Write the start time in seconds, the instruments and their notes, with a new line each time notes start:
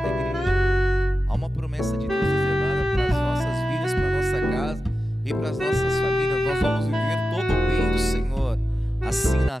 Already playing: upright bass B1, alto saxophone E4
0.03 upright piano C#3 G3 F#4 B4 D5
0.33 alto saxophone F#4
0.46 upright bass F#1
1.34 upright bass B1
1.79 upright piano A3 B3 E4 A4 C#5
2.06 alto saxophone G4, muted upright bass stroke
2.22 upright bass F#1
2.80 upright bass A1
2.95 upright bass A#1, alto saxophone F#4
3.09 upright bass B1, alto saxophone D4
3.40 alto saxophone E4
3.84 alto saxophone F#4
3.97 upright bass F#1
4.42 upright piano E3 A3 D4 G4 B4
4.85 upright bass A1
5.30 upright piano B2 G3 E4 A4 C5
5.58 alto saxophone G4, muted upright bass stroke
5.73 upright bass E1
6.50 alto saxophone F#4
6.61 upright bass A1, upright piano E3 A3 D4 G4 B4, alto saxophone D4
6.93 alto saxophone E4
7.37 alto saxophone F#4
7.49 upright bass E1, upright piano F3 A#3 D#4 G#4 C5
7.78 upright piano E3 G3 A3 D4 B4
8.37 upright bass A1
9.01 alto saxophone F#4
9.10 alto saxophone G4
9.24 upright bass C2, upright piano B2 G3 E4 A4 C5